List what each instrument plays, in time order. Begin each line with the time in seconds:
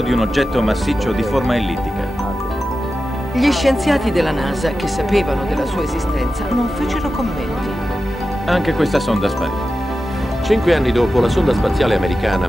Already playing: detuned saw bass D1, supersaw synth D4 A4 C5 E5 F#5, ambient pad F#5
0.07 tine electric piano F#3 C4 D4 E4 A4
0.18 kalimba D6
0.28 tine electric piano F#3 C4 D4 E4 A4
0.39 kalimba D6
0.49 tine electric piano F#3 C4 D4 E4 A4
0.80 detuned saw bass G1, tine electric piano G3 B3 D4 F#4 B4, supersaw synth G3 G4 B4 F#5 A5, ambient pad G3 D4
1.12 tine electric piano G3 B3 D4 F#4 D5
1.43 tine electric piano G3 B3 D4 F#4 B4, kalimba G5
1.56 kalimba G5
1.76 tine electric piano G3 B3 D4 F#4 B4, kalimba G5
1.97 tine electric piano G3 B3 D4 F#4 B4
2.18 tine electric piano G3 B3 D4 F#4 B4, kalimba B5
2.40 kalimba D6
2.49 detuned saw bass C2, tine electric piano A3 C4 E4 G4 C5, supersaw synth C4 G4 D5 E5 A5
2.61 kalimba B5
2.71 kalimba A5
2.81 tine electric piano A3 C4 E4 G4 D5
2.92 kalimba G5
3.12 tine electric piano A3 C4 E4 G4 C5
3.45 tine electric piano A3 C4 E4 G4 C5
3.56 kalimba E5
3.67 kalimba G5
3.87 tine electric piano A3 C4 E4 G4 C5
4.18 detuned saw bass G1, tine electric piano G3 B3 D4 F#4 B4, supersaw synth G3 G4 B4 F#5 A5, ambient pad F#5
4.50 tine electric piano G3 B3 D4 F#4 D5
4.81 tine electric piano G3 B3 D4 F#4 B4, kalimba G5
4.94 kalimba G5
5.14 tine electric piano G3 B3 D4 F#4 B4, kalimba G5
5.35 tine electric piano G3 B3 D4 F#4 B4
5.56 tine electric piano G3 B3 D4 F#4 B4, kalimba B5
5.78 kalimba D6
5.87 detuned saw bass D1, tine electric piano F#3 C4 D4 E4 A4, supersaw synth D4 A4 C5 E5 F#5
6.09 kalimba D6
6.19 tine electric piano F#3 C4 D4 E4 B4, kalimba D6
6.50 tine electric piano F#3 C4 D4 E4 A4, kalimba D6
6.83 tine electric piano F#3 C4 D4 E4 A4
6.94 kalimba D6
7.04 tine electric piano F#3 C4 D4 E4 A4
7.15 kalimba D6
7.25 tine electric piano F#3 C4 D4 E4 A4
7.56 detuned saw bass G1, tine electric piano G3 B3 D4 F#4 B4, supersaw synth G3 G4 B4 F#5 A5, ambient pad G3 D4
7.89 tine electric piano G3 B3 D4 F#4 D5
8.19 tine electric piano G3 B3 D4 F#4 B4, kalimba G5
8.32 kalimba G5
8.52 tine electric piano G3 B3 D4 F#4 B4, kalimba G5
8.73 tine electric piano G3 B3 D4 F#4 B4
8.94 tine electric piano G3 B3 D4 F#4 B4, kalimba B5
9.16 kalimba D6
9.25 detuned saw bass C2, tine electric piano A3 C4 E4 G4 C5, supersaw synth C4 G4 D5 E5 A5
9.37 kalimba B5
9.47 kalimba A5
9.57 tine electric piano A3 C4 E4 G4 D5
9.68 kalimba G5
9.88 tine electric piano A3 C4 E4 G4 C5
10.21 tine electric piano A3 C4 E4 G4 C5
10.32 kalimba E5
10.42 tine electric piano A3 C4 E4 G4 C5, kalimba G5
10.63 tine electric piano A3 C4 E4 G4 C5
10.95 detuned saw bass G1, supersaw synth G3 G4 B4 F#5 A5, synth arpeggio sound F#4
11.06 synth arpeggio sound G4
11.16 synth arpeggio sound B4
11.27 synth arpeggio sound D5
11.37 synth arpeggio sound F#5
11.49 synth arpeggio sound D5
11.58 synth arpeggio sound D5, kalimba G5
11.70 synth arpeggio sound G4, kalimba G5
11.79 synth arpeggio sound F#4
11.91 synth arpeggio sound G4, kalimba G5
12.01 synth arpeggio sound B4
12.12 synth arpeggio sound B4
12.22 synth arpeggio sound F#5
12.33 synth arpeggio sound D5, kalimba B5
12.43 synth arpeggio sound B4